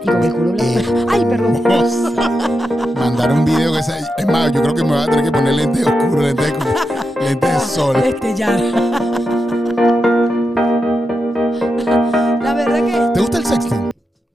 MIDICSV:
0, 0, Header, 1, 2, 480
1, 0, Start_track
1, 0, Key_signature, -2, "major"
1, 0, Tempo, 524476
1, 66, Time_signature, 4, 2, 24, 8
1, 12730, End_track
2, 0, Start_track
2, 0, Title_t, "Reed electric piano"
2, 0, Program_c, 0, 4
2, 68, Note_on_c, 0, 65, 104
2, 72, Note_on_c, 0, 58, 106
2, 72, Note_on_c, 0, 62, 100
2, 73, Note_on_c, 0, 70, 127
2, 258, Note_off_c, 0, 65, 0
2, 260, Note_off_c, 0, 58, 0
2, 260, Note_off_c, 0, 62, 0
2, 260, Note_off_c, 0, 70, 0
2, 309, Note_on_c, 0, 58, 92
2, 310, Note_on_c, 0, 62, 76
2, 310, Note_on_c, 0, 70, 93
2, 313, Note_on_c, 0, 65, 75
2, 499, Note_off_c, 0, 58, 0
2, 499, Note_off_c, 0, 62, 0
2, 499, Note_off_c, 0, 70, 0
2, 500, Note_off_c, 0, 65, 0
2, 549, Note_on_c, 0, 58, 74
2, 549, Note_on_c, 0, 62, 81
2, 551, Note_on_c, 0, 65, 70
2, 551, Note_on_c, 0, 69, 85
2, 739, Note_off_c, 0, 58, 0
2, 739, Note_off_c, 0, 62, 0
2, 740, Note_off_c, 0, 65, 0
2, 740, Note_off_c, 0, 69, 0
2, 793, Note_on_c, 0, 62, 91
2, 793, Note_on_c, 0, 70, 96
2, 796, Note_on_c, 0, 58, 94
2, 797, Note_on_c, 0, 65, 82
2, 981, Note_off_c, 0, 62, 0
2, 981, Note_off_c, 0, 70, 0
2, 983, Note_off_c, 0, 58, 0
2, 983, Note_off_c, 0, 65, 0
2, 1029, Note_on_c, 0, 62, 93
2, 1029, Note_on_c, 0, 70, 104
2, 1030, Note_on_c, 0, 58, 97
2, 1030, Note_on_c, 0, 65, 92
2, 1219, Note_off_c, 0, 70, 0
2, 1220, Note_off_c, 0, 58, 0
2, 1220, Note_off_c, 0, 62, 0
2, 1220, Note_off_c, 0, 65, 0
2, 1269, Note_on_c, 0, 62, 73
2, 1269, Note_on_c, 0, 65, 79
2, 1269, Note_on_c, 0, 69, 94
2, 1271, Note_on_c, 0, 58, 91
2, 1460, Note_off_c, 0, 62, 0
2, 1460, Note_off_c, 0, 65, 0
2, 1460, Note_off_c, 0, 69, 0
2, 1461, Note_off_c, 0, 58, 0
2, 1513, Note_on_c, 0, 58, 120
2, 1513, Note_on_c, 0, 65, 102
2, 1515, Note_on_c, 0, 62, 106
2, 1515, Note_on_c, 0, 70, 127
2, 1702, Note_off_c, 0, 58, 0
2, 1702, Note_off_c, 0, 65, 0
2, 1703, Note_off_c, 0, 62, 0
2, 1703, Note_off_c, 0, 70, 0
2, 1752, Note_on_c, 0, 58, 81
2, 1754, Note_on_c, 0, 62, 71
2, 1755, Note_on_c, 0, 70, 93
2, 1757, Note_on_c, 0, 65, 77
2, 1942, Note_off_c, 0, 58, 0
2, 1943, Note_off_c, 0, 62, 0
2, 1943, Note_off_c, 0, 70, 0
2, 1944, Note_off_c, 0, 65, 0
2, 1993, Note_on_c, 0, 67, 105
2, 1994, Note_on_c, 0, 58, 114
2, 1996, Note_on_c, 0, 63, 104
2, 1997, Note_on_c, 0, 70, 126
2, 2183, Note_off_c, 0, 58, 0
2, 2183, Note_off_c, 0, 67, 0
2, 2184, Note_off_c, 0, 63, 0
2, 2185, Note_off_c, 0, 70, 0
2, 2233, Note_on_c, 0, 63, 77
2, 2234, Note_on_c, 0, 58, 85
2, 2234, Note_on_c, 0, 67, 77
2, 2236, Note_on_c, 0, 72, 87
2, 2422, Note_off_c, 0, 63, 0
2, 2423, Note_off_c, 0, 58, 0
2, 2423, Note_off_c, 0, 67, 0
2, 2424, Note_off_c, 0, 72, 0
2, 2475, Note_on_c, 0, 63, 75
2, 2475, Note_on_c, 0, 70, 86
2, 2477, Note_on_c, 0, 58, 76
2, 2477, Note_on_c, 0, 67, 79
2, 2664, Note_off_c, 0, 63, 0
2, 2664, Note_off_c, 0, 70, 0
2, 2665, Note_off_c, 0, 58, 0
2, 2665, Note_off_c, 0, 67, 0
2, 2712, Note_on_c, 0, 70, 100
2, 2713, Note_on_c, 0, 63, 84
2, 2714, Note_on_c, 0, 58, 96
2, 2714, Note_on_c, 0, 67, 83
2, 2902, Note_off_c, 0, 70, 0
2, 2903, Note_off_c, 0, 58, 0
2, 2903, Note_off_c, 0, 63, 0
2, 2903, Note_off_c, 0, 67, 0
2, 2955, Note_on_c, 0, 63, 103
2, 2956, Note_on_c, 0, 58, 114
2, 2956, Note_on_c, 0, 67, 88
2, 2957, Note_on_c, 0, 70, 122
2, 3144, Note_off_c, 0, 58, 0
2, 3144, Note_off_c, 0, 63, 0
2, 3144, Note_off_c, 0, 67, 0
2, 3145, Note_off_c, 0, 70, 0
2, 3190, Note_on_c, 0, 58, 87
2, 3190, Note_on_c, 0, 67, 78
2, 3192, Note_on_c, 0, 63, 80
2, 3194, Note_on_c, 0, 70, 94
2, 3381, Note_off_c, 0, 58, 0
2, 3381, Note_off_c, 0, 67, 0
2, 3383, Note_off_c, 0, 63, 0
2, 3384, Note_off_c, 0, 70, 0
2, 3435, Note_on_c, 0, 79, 73
2, 3440, Note_on_c, 0, 75, 61
2, 3662, Note_off_c, 0, 79, 0
2, 3665, Note_off_c, 0, 75, 0
2, 3683, Note_on_c, 0, 77, 77
2, 3685, Note_on_c, 0, 74, 65
2, 3792, Note_off_c, 0, 77, 0
2, 3794, Note_off_c, 0, 74, 0
2, 3802, Note_on_c, 0, 75, 60
2, 3809, Note_on_c, 0, 72, 57
2, 3919, Note_on_c, 0, 62, 101
2, 3920, Note_on_c, 0, 67, 91
2, 3922, Note_on_c, 0, 58, 116
2, 3922, Note_on_c, 0, 70, 124
2, 4026, Note_off_c, 0, 75, 0
2, 4029, Note_off_c, 0, 72, 0
2, 4106, Note_off_c, 0, 62, 0
2, 4107, Note_off_c, 0, 67, 0
2, 4107, Note_off_c, 0, 70, 0
2, 4108, Note_off_c, 0, 58, 0
2, 4162, Note_on_c, 0, 58, 94
2, 4164, Note_on_c, 0, 67, 88
2, 4165, Note_on_c, 0, 62, 88
2, 4165, Note_on_c, 0, 70, 105
2, 4348, Note_off_c, 0, 58, 0
2, 4349, Note_off_c, 0, 62, 0
2, 4349, Note_off_c, 0, 67, 0
2, 4349, Note_off_c, 0, 70, 0
2, 4403, Note_on_c, 0, 58, 91
2, 4404, Note_on_c, 0, 67, 79
2, 4405, Note_on_c, 0, 62, 72
2, 4405, Note_on_c, 0, 72, 90
2, 4588, Note_off_c, 0, 58, 0
2, 4589, Note_off_c, 0, 62, 0
2, 4589, Note_off_c, 0, 67, 0
2, 4589, Note_off_c, 0, 72, 0
2, 4645, Note_on_c, 0, 62, 91
2, 4645, Note_on_c, 0, 67, 94
2, 4646, Note_on_c, 0, 69, 114
2, 4647, Note_on_c, 0, 58, 103
2, 4829, Note_off_c, 0, 62, 0
2, 4829, Note_off_c, 0, 67, 0
2, 4830, Note_off_c, 0, 58, 0
2, 4830, Note_off_c, 0, 69, 0
2, 4885, Note_on_c, 0, 62, 102
2, 4885, Note_on_c, 0, 69, 118
2, 4886, Note_on_c, 0, 58, 101
2, 4888, Note_on_c, 0, 67, 103
2, 5069, Note_off_c, 0, 58, 0
2, 5069, Note_off_c, 0, 62, 0
2, 5069, Note_off_c, 0, 69, 0
2, 5070, Note_off_c, 0, 67, 0
2, 5124, Note_on_c, 0, 62, 74
2, 5125, Note_on_c, 0, 67, 79
2, 5127, Note_on_c, 0, 58, 91
2, 5127, Note_on_c, 0, 72, 95
2, 5308, Note_off_c, 0, 62, 0
2, 5309, Note_off_c, 0, 67, 0
2, 5310, Note_off_c, 0, 58, 0
2, 5310, Note_off_c, 0, 72, 0
2, 5367, Note_on_c, 0, 58, 115
2, 5367, Note_on_c, 0, 62, 111
2, 5369, Note_on_c, 0, 69, 127
2, 5371, Note_on_c, 0, 67, 108
2, 5550, Note_off_c, 0, 58, 0
2, 5550, Note_off_c, 0, 62, 0
2, 5551, Note_off_c, 0, 69, 0
2, 5552, Note_off_c, 0, 67, 0
2, 5603, Note_on_c, 0, 58, 86
2, 5604, Note_on_c, 0, 67, 73
2, 5604, Note_on_c, 0, 70, 90
2, 5606, Note_on_c, 0, 62, 75
2, 5788, Note_off_c, 0, 58, 0
2, 5788, Note_off_c, 0, 67, 0
2, 5788, Note_off_c, 0, 70, 0
2, 5789, Note_off_c, 0, 62, 0
2, 5841, Note_on_c, 0, 72, 121
2, 5842, Note_on_c, 0, 60, 111
2, 5842, Note_on_c, 0, 63, 109
2, 5843, Note_on_c, 0, 67, 106
2, 6026, Note_off_c, 0, 72, 0
2, 6027, Note_off_c, 0, 60, 0
2, 6027, Note_off_c, 0, 63, 0
2, 6028, Note_off_c, 0, 67, 0
2, 6086, Note_on_c, 0, 67, 83
2, 6086, Note_on_c, 0, 69, 106
2, 6088, Note_on_c, 0, 60, 82
2, 6088, Note_on_c, 0, 63, 87
2, 6269, Note_off_c, 0, 67, 0
2, 6269, Note_off_c, 0, 69, 0
2, 6270, Note_off_c, 0, 60, 0
2, 6270, Note_off_c, 0, 63, 0
2, 6315, Note_on_c, 0, 72, 91
2, 6316, Note_on_c, 0, 63, 86
2, 6316, Note_on_c, 0, 67, 80
2, 6318, Note_on_c, 0, 60, 92
2, 6503, Note_off_c, 0, 63, 0
2, 6503, Note_off_c, 0, 72, 0
2, 6504, Note_off_c, 0, 67, 0
2, 6505, Note_off_c, 0, 60, 0
2, 6555, Note_on_c, 0, 60, 99
2, 6555, Note_on_c, 0, 63, 85
2, 6555, Note_on_c, 0, 67, 92
2, 6556, Note_on_c, 0, 72, 105
2, 6743, Note_off_c, 0, 60, 0
2, 6743, Note_off_c, 0, 63, 0
2, 6743, Note_off_c, 0, 67, 0
2, 6743, Note_off_c, 0, 72, 0
2, 6795, Note_on_c, 0, 60, 119
2, 6795, Note_on_c, 0, 63, 98
2, 6795, Note_on_c, 0, 67, 95
2, 6797, Note_on_c, 0, 72, 118
2, 6983, Note_off_c, 0, 60, 0
2, 6983, Note_off_c, 0, 63, 0
2, 6983, Note_off_c, 0, 67, 0
2, 6984, Note_off_c, 0, 72, 0
2, 7033, Note_on_c, 0, 60, 82
2, 7033, Note_on_c, 0, 63, 83
2, 7033, Note_on_c, 0, 67, 81
2, 7033, Note_on_c, 0, 74, 97
2, 7222, Note_off_c, 0, 60, 0
2, 7222, Note_off_c, 0, 63, 0
2, 7222, Note_off_c, 0, 67, 0
2, 7222, Note_off_c, 0, 74, 0
2, 7272, Note_on_c, 0, 63, 102
2, 7273, Note_on_c, 0, 60, 120
2, 7273, Note_on_c, 0, 72, 123
2, 7274, Note_on_c, 0, 67, 111
2, 7461, Note_off_c, 0, 60, 0
2, 7461, Note_off_c, 0, 63, 0
2, 7462, Note_off_c, 0, 67, 0
2, 7462, Note_off_c, 0, 72, 0
2, 7517, Note_on_c, 0, 60, 85
2, 7517, Note_on_c, 0, 63, 73
2, 7517, Note_on_c, 0, 67, 86
2, 7517, Note_on_c, 0, 72, 93
2, 7703, Note_off_c, 0, 60, 0
2, 7703, Note_off_c, 0, 63, 0
2, 7703, Note_off_c, 0, 67, 0
2, 7703, Note_off_c, 0, 72, 0
2, 7754, Note_on_c, 0, 58, 108
2, 7754, Note_on_c, 0, 70, 95
2, 7755, Note_on_c, 0, 62, 113
2, 7757, Note_on_c, 0, 65, 100
2, 7757, Note_on_c, 0, 74, 123
2, 7942, Note_off_c, 0, 58, 0
2, 7942, Note_off_c, 0, 62, 0
2, 7942, Note_off_c, 0, 70, 0
2, 7943, Note_off_c, 0, 65, 0
2, 7943, Note_off_c, 0, 74, 0
2, 7990, Note_on_c, 0, 65, 83
2, 7991, Note_on_c, 0, 62, 88
2, 7992, Note_on_c, 0, 58, 86
2, 7992, Note_on_c, 0, 70, 86
2, 7992, Note_on_c, 0, 72, 102
2, 8179, Note_off_c, 0, 65, 0
2, 8180, Note_off_c, 0, 58, 0
2, 8180, Note_off_c, 0, 62, 0
2, 8180, Note_off_c, 0, 70, 0
2, 8181, Note_off_c, 0, 72, 0
2, 8236, Note_on_c, 0, 58, 93
2, 8236, Note_on_c, 0, 65, 78
2, 8237, Note_on_c, 0, 62, 78
2, 8237, Note_on_c, 0, 70, 79
2, 8237, Note_on_c, 0, 74, 88
2, 8422, Note_off_c, 0, 58, 0
2, 8422, Note_off_c, 0, 65, 0
2, 8422, Note_off_c, 0, 70, 0
2, 8423, Note_off_c, 0, 62, 0
2, 8423, Note_off_c, 0, 74, 0
2, 8477, Note_on_c, 0, 58, 98
2, 8477, Note_on_c, 0, 65, 93
2, 8477, Note_on_c, 0, 70, 82
2, 8477, Note_on_c, 0, 74, 99
2, 8478, Note_on_c, 0, 62, 90
2, 8662, Note_off_c, 0, 65, 0
2, 8662, Note_off_c, 0, 70, 0
2, 8662, Note_off_c, 0, 74, 0
2, 8663, Note_off_c, 0, 58, 0
2, 8663, Note_off_c, 0, 62, 0
2, 8711, Note_on_c, 0, 74, 92
2, 8712, Note_on_c, 0, 58, 86
2, 8713, Note_on_c, 0, 62, 79
2, 8713, Note_on_c, 0, 65, 80
2, 8713, Note_on_c, 0, 70, 79
2, 8899, Note_off_c, 0, 74, 0
2, 8900, Note_off_c, 0, 58, 0
2, 8900, Note_off_c, 0, 62, 0
2, 8900, Note_off_c, 0, 65, 0
2, 8900, Note_off_c, 0, 70, 0
2, 8947, Note_on_c, 0, 58, 124
2, 8947, Note_on_c, 0, 62, 109
2, 8948, Note_on_c, 0, 65, 104
2, 8948, Note_on_c, 0, 74, 127
2, 8950, Note_on_c, 0, 70, 109
2, 9137, Note_off_c, 0, 58, 0
2, 9137, Note_off_c, 0, 62, 0
2, 9137, Note_off_c, 0, 65, 0
2, 9137, Note_off_c, 0, 74, 0
2, 9138, Note_off_c, 0, 70, 0
2, 9187, Note_on_c, 0, 62, 107
2, 9187, Note_on_c, 0, 65, 109
2, 9189, Note_on_c, 0, 70, 112
2, 9189, Note_on_c, 0, 77, 127
2, 9190, Note_on_c, 0, 58, 127
2, 9377, Note_off_c, 0, 62, 0
2, 9377, Note_off_c, 0, 65, 0
2, 9377, Note_off_c, 0, 70, 0
2, 9377, Note_off_c, 0, 77, 0
2, 9378, Note_off_c, 0, 58, 0
2, 9425, Note_on_c, 0, 62, 79
2, 9425, Note_on_c, 0, 65, 73
2, 9427, Note_on_c, 0, 58, 92
2, 9427, Note_on_c, 0, 70, 80
2, 9428, Note_on_c, 0, 74, 100
2, 9615, Note_off_c, 0, 65, 0
2, 9616, Note_off_c, 0, 58, 0
2, 9616, Note_off_c, 0, 62, 0
2, 9616, Note_off_c, 0, 70, 0
2, 9617, Note_off_c, 0, 74, 0
2, 9671, Note_on_c, 0, 67, 111
2, 9672, Note_on_c, 0, 58, 123
2, 9672, Note_on_c, 0, 63, 105
2, 9672, Note_on_c, 0, 70, 112
2, 9674, Note_on_c, 0, 75, 126
2, 9859, Note_off_c, 0, 58, 0
2, 9859, Note_off_c, 0, 63, 0
2, 9859, Note_off_c, 0, 67, 0
2, 9859, Note_off_c, 0, 70, 0
2, 9860, Note_off_c, 0, 75, 0
2, 9906, Note_on_c, 0, 75, 98
2, 9907, Note_on_c, 0, 58, 92
2, 9907, Note_on_c, 0, 63, 82
2, 9907, Note_on_c, 0, 70, 79
2, 9908, Note_on_c, 0, 67, 90
2, 10096, Note_off_c, 0, 58, 0
2, 10096, Note_off_c, 0, 63, 0
2, 10096, Note_off_c, 0, 70, 0
2, 10096, Note_off_c, 0, 75, 0
2, 10097, Note_off_c, 0, 67, 0
2, 10153, Note_on_c, 0, 58, 89
2, 10153, Note_on_c, 0, 67, 79
2, 10153, Note_on_c, 0, 70, 83
2, 10153, Note_on_c, 0, 74, 96
2, 10154, Note_on_c, 0, 63, 82
2, 10339, Note_off_c, 0, 58, 0
2, 10339, Note_off_c, 0, 67, 0
2, 10339, Note_off_c, 0, 70, 0
2, 10339, Note_off_c, 0, 74, 0
2, 10340, Note_off_c, 0, 63, 0
2, 10389, Note_on_c, 0, 63, 90
2, 10390, Note_on_c, 0, 67, 87
2, 10391, Note_on_c, 0, 58, 96
2, 10392, Note_on_c, 0, 75, 105
2, 10393, Note_on_c, 0, 70, 86
2, 10577, Note_off_c, 0, 63, 0
2, 10577, Note_off_c, 0, 67, 0
2, 10578, Note_off_c, 0, 58, 0
2, 10578, Note_off_c, 0, 75, 0
2, 10579, Note_off_c, 0, 70, 0
2, 10628, Note_on_c, 0, 58, 86
2, 10628, Note_on_c, 0, 63, 83
2, 10628, Note_on_c, 0, 67, 76
2, 10628, Note_on_c, 0, 72, 98
2, 10629, Note_on_c, 0, 70, 85
2, 10816, Note_off_c, 0, 58, 0
2, 10816, Note_off_c, 0, 63, 0
2, 10816, Note_off_c, 0, 67, 0
2, 10816, Note_off_c, 0, 72, 0
2, 10817, Note_off_c, 0, 70, 0
2, 10864, Note_on_c, 0, 58, 125
2, 10864, Note_on_c, 0, 75, 127
2, 10865, Note_on_c, 0, 63, 102
2, 10865, Note_on_c, 0, 70, 110
2, 10867, Note_on_c, 0, 67, 112
2, 11054, Note_off_c, 0, 58, 0
2, 11054, Note_off_c, 0, 75, 0
2, 11055, Note_off_c, 0, 63, 0
2, 11055, Note_off_c, 0, 70, 0
2, 11056, Note_off_c, 0, 67, 0
2, 11106, Note_on_c, 0, 58, 121
2, 11106, Note_on_c, 0, 63, 116
2, 11106, Note_on_c, 0, 67, 109
2, 11107, Note_on_c, 0, 70, 120
2, 11108, Note_on_c, 0, 82, 83
2, 11109, Note_on_c, 0, 75, 127
2, 11295, Note_off_c, 0, 58, 0
2, 11295, Note_off_c, 0, 63, 0
2, 11295, Note_off_c, 0, 67, 0
2, 11295, Note_off_c, 0, 70, 0
2, 11297, Note_off_c, 0, 75, 0
2, 11329, Note_off_c, 0, 82, 0
2, 11351, Note_on_c, 0, 58, 89
2, 11352, Note_on_c, 0, 67, 81
2, 11352, Note_on_c, 0, 70, 78
2, 11352, Note_on_c, 0, 77, 106
2, 11353, Note_on_c, 0, 63, 83
2, 11538, Note_off_c, 0, 58, 0
2, 11538, Note_off_c, 0, 67, 0
2, 11538, Note_off_c, 0, 70, 0
2, 11539, Note_off_c, 0, 63, 0
2, 11572, Note_off_c, 0, 77, 0
2, 11591, Note_on_c, 0, 62, 104
2, 11591, Note_on_c, 0, 67, 102
2, 11592, Note_on_c, 0, 58, 110
2, 11592, Note_on_c, 0, 74, 127
2, 11593, Note_on_c, 0, 70, 108
2, 11778, Note_off_c, 0, 58, 0
2, 11778, Note_off_c, 0, 62, 0
2, 11778, Note_off_c, 0, 67, 0
2, 11778, Note_off_c, 0, 74, 0
2, 11779, Note_off_c, 0, 70, 0
2, 11836, Note_on_c, 0, 58, 95
2, 11837, Note_on_c, 0, 62, 84
2, 11837, Note_on_c, 0, 67, 81
2, 11839, Note_on_c, 0, 70, 89
2, 11839, Note_on_c, 0, 77, 102
2, 12020, Note_off_c, 0, 58, 0
2, 12021, Note_off_c, 0, 62, 0
2, 12021, Note_off_c, 0, 67, 0
2, 12022, Note_off_c, 0, 70, 0
2, 12022, Note_off_c, 0, 77, 0
2, 12073, Note_on_c, 0, 58, 85
2, 12076, Note_on_c, 0, 62, 88
2, 12076, Note_on_c, 0, 74, 104
2, 12077, Note_on_c, 0, 67, 81
2, 12078, Note_on_c, 0, 70, 85
2, 12259, Note_off_c, 0, 58, 0
2, 12260, Note_off_c, 0, 62, 0
2, 12260, Note_off_c, 0, 67, 0
2, 12260, Note_off_c, 0, 74, 0
2, 12261, Note_off_c, 0, 70, 0
2, 12310, Note_on_c, 0, 58, 105
2, 12311, Note_on_c, 0, 62, 93
2, 12311, Note_on_c, 0, 67, 92
2, 12311, Note_on_c, 0, 74, 106
2, 12312, Note_on_c, 0, 70, 95
2, 12497, Note_off_c, 0, 58, 0
2, 12498, Note_off_c, 0, 62, 0
2, 12498, Note_off_c, 0, 67, 0
2, 12498, Note_off_c, 0, 70, 0
2, 12498, Note_off_c, 0, 74, 0
2, 12551, Note_on_c, 0, 67, 82
2, 12551, Note_on_c, 0, 70, 84
2, 12552, Note_on_c, 0, 62, 76
2, 12553, Note_on_c, 0, 58, 89
2, 12553, Note_on_c, 0, 74, 96
2, 12730, Note_off_c, 0, 58, 0
2, 12730, Note_off_c, 0, 62, 0
2, 12730, Note_off_c, 0, 67, 0
2, 12730, Note_off_c, 0, 70, 0
2, 12730, Note_off_c, 0, 74, 0
2, 12730, End_track
0, 0, End_of_file